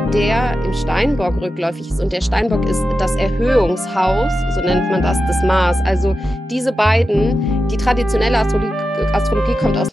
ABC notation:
X:1
M:4/4
L:1/8
Q:"Swing 16ths" 1/4=97
K:Fdor
V:1 name="Flugelhorn"
B4 z4 | c3 d f3 a | g4 z4 | G4 d2 c2 |]
V:2 name="FM electric piano"
[E,B,DG]6- [E,B,DG] z | [F,A,DG]6- [F,A,DG] [F,A,DG] | [E,B,CG]6- [E,B,CG] [E,B,CG] | [E,A,CG]6- [E,A,CG] [E,A,CG] |]
V:3 name="Analog synth bass" clef=bass
E,,,4 B,,, z G,,, B,,, | F,,,4 z F,,,2 D,,, | C,,4 G,,, z F,, G,,, | A,,,4 z A,,,2 E,,, |]